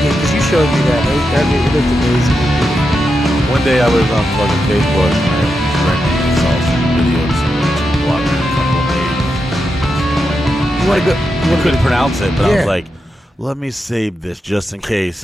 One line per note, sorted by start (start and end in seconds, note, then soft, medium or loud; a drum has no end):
0.00 0.40 D3 loud
0.00 0.41 A3 loud
0.00 0.11 D4 loud
0.10 0.23 A2 medium
0.10 0.25 D3 medium
0.10 0.23 A3 medium
0.10 0.24 D4 medium
0.10 0.22 D4 medium
0.10 0.25 D5 medium
0.10 snare loud
0.10 open hi-hat medium
0.23 0.38 D2 medium
0.23 0.38 D3 medium
0.23 0.39 A3 loud
0.23 0.55 C#4 medium
0.23 0.39 D4 loud
0.23 0.55 C#5 loud
0.23 kick medium
0.39 0.54 A2 loud
0.39 0.70 D3 loud
0.39 0.70 A3 loud
0.39 0.71 D4 loud
0.39 kick loud
0.39 open hi-hat medium
0.56 0.69 D2 medium
0.56 0.94 D4 medium
0.56 0.97 D5 medium
0.71 0.85 D2 medium
0.71 0.87 D3 medium
0.71 0.87 A3 medium
0.71 0.86 D4 loud
0.71 snare loud
0.71 open hi-hat medium
0.87 1.01 D2 loud
0.87 1.02 D3 medium
0.87 1.02 A3 medium
0.87 1.03 D4 medium
0.87 kick medium
0.98 1.04 E4 medium
0.98 1.04 E5 medium
1.02 1.16 E1 loud
1.02 1.32 E2 loud
1.02 1.33 B2 loud
1.02 1.34 E3 loud
1.02 1.27 E4 medium
1.02 1.28 E5 loud
1.02 kick loud
1.02 open hi-hat medium
1.20 1.32 E1 loud
1.28 1.35 F#4 medium
1.28 1.36 F#5 medium
1.33 1.48 E1 loud
1.33 1.49 E2 medium
1.33 1.49 B2 medium
1.33 1.48 E3 medium
1.33 1.65 G#4 medium
1.33 1.64 G#5 loud
1.33 snare loud
1.33 open hi-hat medium
1.49 1.63 E1 medium
1.49 1.64 E2 medium
1.49 1.64 B2 loud
1.49 1.65 E3 loud
1.49 kick medium
1.65 1.79 B1 medium
1.65 1.96 E2 loud
1.65 1.96 B2 loud
1.65 1.97 E3 loud
1.65 kick loud
1.65 open hi-hat medium
1.82 1.94 E1 loud
1.97 2.11 B1 medium
1.97 2.14 E2 medium
1.97 2.13 B2 medium
1.97 2.12 E3 loud
1.97 snare medium
2.13 2.26 B1 medium
2.13 2.29 E2 medium
2.13 2.28 B2 medium
2.13 2.28 E3 medium
2.13 floor tom loud
2.28 2.54 D2 loud
2.28 2.59 D3 loud
2.28 2.60 A3 loud
2.28 2.61 D4 loud
2.28 2.59 F#4 medium
2.28 kick loud
2.28 open hi-hat medium
2.28 crash loud
2.33 2.61 F#5 loud
2.61 2.73 A2 loud
2.61 2.77 D3 medium
2.61 2.76 A3 loud
2.61 2.75 D4 medium
2.61 2.76 F#4 medium
2.61 2.78 F#5 medium
2.61 snare loud
2.61 open hi-hat medium
2.76 2.89 D2 medium
2.76 2.91 D3 medium
2.76 2.91 A3 medium
2.76 2.92 D4 loud
2.76 2.92 E4 medium
2.76 2.95 E5 medium
2.76 kick medium
2.92 3.05 A2 loud
2.92 3.22 D3 loud
2.92 3.23 A3 loud
2.92 3.24 D4 loud
2.92 3.08 F#4 medium
2.92 3.09 F#5 medium
2.92 kick loud
2.92 open hi-hat medium
3.07 3.20 D2 loud
3.07 3.23 G#4 medium
3.07 3.22 G#5 loud
3.23 3.36 D2 loud
3.23 3.38 D3 medium
3.23 3.39 A3 loud
3.23 3.39 D4 loud
3.23 snare loud
3.23 open hi-hat medium
3.38 3.52 C2 loud
3.38 3.55 C3 loud
3.38 3.54 G3 medium
3.38 3.53 C4 loud
3.38 kick loud
3.54 3.67 C2 loud
3.54 3.88 C3 medium
3.54 3.87 G3 loud
3.54 3.86 C4 loud
3.54 3.70 G4 medium
3.54 3.71 G5 medium
3.54 kick loud
3.54 open hi-hat medium
3.71 3.83 C2 medium
3.71 3.86 G4 medium
3.71 3.86 G5 medium
3.87 3.99 C2 medium
3.87 4.01 C3 medium
3.87 4.02 G3 medium
3.87 4.03 C4 medium
3.87 4.01 G4 medium
3.87 4.03 G5 medium
3.87 snare loud
3.87 open hi-hat medium
4.02 4.14 C2 medium
4.02 4.18 C3 medium
4.02 4.17 G3 loud
4.02 4.16 C4 loud
4.02 4.17 F#4 medium
4.02 4.17 F#5 medium
4.02 kick medium
4.17 4.30 G2 loud
4.17 4.48 C3 medium
4.17 4.47 G3 loud
4.17 4.47 C4 loud
4.17 4.33 G4 medium
4.17 4.33 G5 medium
4.17 kick loud
4.17 open hi-hat medium
4.34 4.46 C2 medium
4.34 4.49 A4 medium
4.34 4.48 A5 loud
4.48 4.61 G2 loud
4.48 4.63 C3 medium
4.48 4.64 G3 loud
4.48 4.65 C4 loud
4.48 snare loud
4.48 open hi-hat medium
4.64 4.77 C#2 loud
4.64 4.78 C3 medium
4.64 4.79 G3 loud
4.64 4.80 C4 loud
4.64 kick medium
4.79 5.04 D2 loud
4.79 5.09 D3 medium
4.79 5.11 A3 loud
4.79 5.11 D4 loud
4.79 5.10 D4 medium
4.79 kick medium
4.79 open hi-hat medium
4.83 5.11 D5 loud
5.10 5.25 A2 loud
5.10 5.25 D3 medium
5.10 5.25 A3 loud
5.10 5.26 D4 medium
5.10 5.24 D4 medium
5.10 5.27 D5 medium
5.10 snare loud
5.10 open hi-hat medium
5.26 5.39 D2 medium
5.26 5.40 D3 medium
5.26 5.41 A3 loud
5.26 5.43 C#4 medium
5.26 5.42 D4 loud
5.26 kick medium
5.30 5.44 C#5 medium
5.41 5.55 A2 loud
5.41 5.70 D3 medium
5.41 5.71 A3 loud
5.41 5.72 D4 loud
5.41 5.58 D4 medium
5.41 5.59 D5 medium
5.41 kick loud
5.41 open hi-hat medium
5.58 5.71 D2 loud
5.58 5.87 E4 medium
5.58 5.90 E5 loud
5.71 5.88 D3 medium
5.71 5.87 A3 loud
5.71 5.87 D4 loud
5.71 snare loud
5.71 open hi-hat medium
5.77 5.88 D2 medium
5.88 6.02 D2 loud
5.88 6.04 D3 medium
5.88 6.04 A3 medium
5.88 6.04 D4 loud
5.88 6.04 F#4 medium
5.88 6.04 F#5 loud
5.88 kick medium
6.04 6.17 E1 medium
6.04 6.33 E2 loud
6.04 6.35 B2 loud
6.04 6.35 E3 loud
6.04 6.95 E4 medium
6.04 6.95 E5 medium
6.04 kick loud
6.04 open hi-hat medium
6.22 6.34 E1 medium
6.34 6.49 E1 loud
6.34 6.51 E2 medium
6.34 6.50 B2 medium
6.34 6.50 E3 medium
6.34 snare loud
6.34 open hi-hat medium
6.51 6.65 E1 medium
6.51 6.64 E2 medium
6.51 6.65 B2 medium
6.51 6.66 E3 loud
6.51 kick medium
6.66 6.80 B1 loud
6.66 6.97 E2 loud
6.66 6.98 B2 loud
6.66 6.99 E3 loud
6.66 kick loud
6.66 snare medium
6.83 6.96 E1 medium
6.83 high tom medium
6.98 7.12 B1 medium
6.98 7.14 E2 medium
6.98 7.13 B2 loud
6.98 7.12 E3 loud
6.98 mid tom medium
7.13 7.28 B1 loud
7.13 7.30 E2 medium
7.13 7.30 B2 medium
7.13 7.29 E3 medium
7.13 floor tom loud
7.30 7.46 D2 medium
7.30 7.61 D3 medium
7.30 7.46 A3 medium
7.30 7.61 A3 loud
7.30 7.62 D4 loud
7.30 7.47 A4 medium
7.30 kick loud
7.30 open hi-hat soft
7.44 7.61 D2 medium
7.44 7.61 B3 medium
7.44 7.60 B4 medium
7.44 kick medium
7.61 7.77 D2 medium
7.61 7.77 D3 medium
7.61 7.77 A3 medium
7.61 7.77 C#4 medium
7.61 7.75 D4 medium
7.61 7.77 C#5 medium
7.61 snare loud
7.61 open hi-hat soft
7.77 7.93 D2 medium
7.77 7.92 D3 medium
7.77 7.92 A3 medium
7.77 7.93 D4 medium
7.77 8.15 D4 medium
7.77 8.17 D5 loud
7.93 8.22 D3 medium
7.93 8.09 D3 medium
7.93 8.23 A3 medium
7.93 8.24 D4 loud
7.93 kick loud
7.93 open hi-hat medium
8.09 8.25 A1 medium
8.09 kick medium
8.17 8.40 C#4 medium
8.17 8.42 C#5 medium
8.24 8.41 C#2 medium
8.24 8.39 D3 medium
8.24 8.40 A3 medium
8.24 8.40 D4 medium
8.24 snare medium
8.24 open hi-hat medium
8.39 8.56 C2 medium
8.39 8.56 C3 medium
8.39 8.56 G3 medium
8.39 8.55 C4 medium
8.39 8.56 C4 medium
8.39 8.56 C5 medium
8.56 8.72 C2 medium
8.56 8.88 C3 medium
8.56 8.88 G3 medium
8.56 8.86 C4 loud
8.56 9.17 C4 medium
8.56 9.17 C5 medium
8.56 kick loud
8.56 open hi-hat soft
8.73 8.88 C2 medium
8.73 kick medium
8.88 9.04 C2 medium
8.88 9.02 C3 medium
8.88 9.03 G3 medium
8.88 9.04 C4 medium
8.88 snare loud
8.88 open hi-hat medium
9.04 9.19 C2 medium
9.04 9.19 C3 medium
9.04 9.18 G3 medium
9.04 9.17 C4 medium
9.18 9.35 C3 medium
9.18 9.50 C3 medium
9.18 9.49 G3 medium
9.18 9.48 C4 medium
9.18 kick loud
9.18 open hi-hat medium
9.36 9.51 G1 medium
9.36 kick medium
9.49 9.67 G1 medium
9.49 9.66 C3 medium
9.49 9.66 G3 medium
9.49 9.67 C4 medium
9.49 snare loud
9.49 open hi-hat medium
9.67 9.83 C#2 medium
9.67 9.81 C3 medium
9.67 9.82 G3 medium
9.67 9.83 C4 medium
9.82 9.99 D2 medium
9.82 10.12 D3 medium
9.82 10.13 A3 medium
9.82 9.99 A3 medium
9.82 10.13 D4 medium
9.82 10.00 A4 medium
9.82 kick loud
9.82 open hi-hat soft
9.98 10.15 D2 medium
9.98 10.29 C#4 medium
9.98 10.29 C#5 medium
9.98 kick medium
10.13 10.31 D2 medium
10.13 10.29 D3 medium
10.13 10.29 A3 medium
10.13 10.29 D4 medium
10.13 snare loud
10.13 open hi-hat medium
10.30 10.47 D2 medium
10.30 10.44 D3 medium
10.30 10.45 A3 medium
10.30 10.46 D4 medium
10.30 10.45 D5 medium
10.45 10.76 D3 medium
10.45 10.62 D3 medium
10.45 10.77 A3 medium
10.45 10.77 D4 medium
10.45 10.61 E4 medium
10.45 10.62 E5 medium
10.45 kick loud
10.45 open hi-hat soft
10.62 10.78 A1 medium
10.62 10.92 F#4 medium
10.62 10.95 F#5 loud
10.62 kick medium
10.78 10.92 A1 medium
10.78 10.94 D3 medium
10.78 10.93 A3 medium
10.78 10.93 D4 medium
10.78 snare medium
10.78 open hi-hat soft
10.93 11.09 F#2 medium
10.93 11.09 D3 medium
10.93 11.09 A3 medium
10.93 11.09 D4 medium
10.93 12.01 E4 medium
10.93 12.01 E5 medium
11.09 11.25 E1 medium
11.09 11.40 E2 medium
11.09 11.41 B2 loud
11.09 11.41 E3 loud
11.09 kick loud
11.09 open hi-hat soft
11.26 11.42 E1 medium
11.26 kick medium
11.42 11.57 E1 medium
11.42 11.57 E2 medium
11.42 11.56 B2 medium
11.42 11.56 E3 medium
11.42 snare loud
11.42 open hi-hat medium
11.57 11.73 E1 medium
11.57 11.71 E2 medium
11.57 11.72 B2 medium
11.57 11.73 E3 medium
11.72 12.03 E2 medium
11.72 11.89 E2 medium
11.72 12.04 B2 medium
11.72 12.05 E3 loud
11.72 kick loud
11.72 open hi-hat medium
11.90 12.05 B1 medium
11.90 kick medium
12.04 12.21 B1 medium
12.04 12.21 E2 medium
12.04 12.20 B2 medium
12.04 12.19 E3 medium
12.04 snare soft
12.20 12.36 B1 medium
12.20 12.34 E2 medium
12.20 12.35 B2 medium
12.20 12.36 E3 medium
12.20 floor tom medium
12.36 12.53 E1 medium
12.36 12.49 E2 medium
12.36 12.50 B2 medium
12.36 12.50 E3 medium
12.36 kick medium
12.36 crash medium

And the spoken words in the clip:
Yeah, because you showed me that. That was that. It looked amazing. It was beautiful. One day I was on fucking Facebook and I just randomly saw some video some YouTube blogger couple made, and I was like, oh, I must go there. You wanna go- you wanna go couldn't to- pronounce it, but I was like, let me save this just in case.